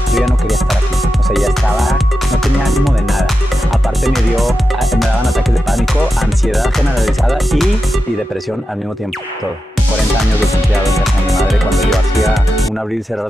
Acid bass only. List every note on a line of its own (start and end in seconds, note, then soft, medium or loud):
0.17 0.21 G4 loud
0.39 0.43 E3 medium
0.60 0.63 F#3 medium
0.82 0.86 G4 loud
1.03 1.08 E3 medium
1.25 1.28 F#3 medium
1.47 1.51 G4 loud
1.68 1.73 E3 medium
1.90 1.92 F#3 medium
2.11 2.16 G4 loud
2.33 2.36 F#3 loud
2.44 2.46 G3 medium
2.55 2.59 G3 medium
2.65 2.70 F#3 medium
2.76 2.83 G4 medium
2.98 3.02 E3 medium
3.08 3.11 G3 medium
3.19 3.22 F#3 medium
3.41 3.45 G4 loud
3.62 3.67 E3 medium
3.73 3.76 G3 medium
3.84 3.87 F#3 medium
4.06 4.10 G4 loud
4.27 4.31 E3 medium
4.38 4.41 G3 medium
4.49 4.51 F#3 medium
4.70 4.75 G4 loud
4.92 4.96 E3 medium
5.03 5.05 G3 medium
5.13 5.16 F#3 medium
5.35 5.39 G4 loud
5.57 5.61 E3 medium
5.67 5.70 G3 medium
5.78 5.81 F#3 medium
6.00 6.04 G4 loud
6.21 6.26 E3 medium
6.32 6.35 G3 medium
6.43 6.46 F#3 medium
6.65 6.69 G4 loud
6.86 6.90 E3 medium
6.97 7.00 G3 medium
7.08 7.10 F#3 medium
7.29 7.34 G4 loud
7.51 7.55 E3 medium
7.62 7.64 G3 medium
7.72 7.75 F#3 medium
7.94 7.98 G4 loud
9.78 9.80 G3 medium
9.88 9.91 F#3 medium
10.10 10.14 G4 loud
10.31 10.36 E3 medium
10.42 10.45 G3 medium
10.53 10.56 F#3 medium
10.75 10.79 G4 loud
10.96 11.01 E3 medium
11.07 11.10 G3 medium
11.18 11.20 F#3 medium
11.39 11.44 G4 loud
11.61 11.65 E3 medium
11.72 11.74 G3 medium
11.83 11.85 F#3 medium
12.04 12.08 G4 loud
12.26 12.30 E3 medium
12.37 12.39 G3 medium
12.47 12.50 F#3 medium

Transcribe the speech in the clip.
Yo ya no quería estar aquí. O sea, ya estaba, no tenía ánimo de nada. Aparte me dio, a- me daban ataques de pánico, ansiedad generalizada y, y depresión al mismo tiempo, todo. 40 años desempleado en casa de mi madre cuando yo hacía un abrir y cerrar